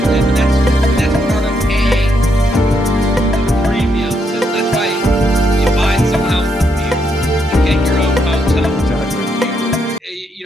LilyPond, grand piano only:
\new Staff \with { instrumentName = "Grand piano" } { \time 4/4 \key g \minor \tempo 4 = 96 <g c' d' ees' bes'>4. <g c' d' ees' bes'>2~ <g c' d' ees' bes'>8 | <g bes d' f' a'>4. <g bes d' f' g'>2~ <g bes d' f' g'>8 | <g bes d' f' a'>4. <g bes d' f' a'>2~ <g bes d' f' a'>8 | <g c' d' ees' bes'>4. <g c' d' ees' a'>2~ <g c' d' ees' a'>8 | }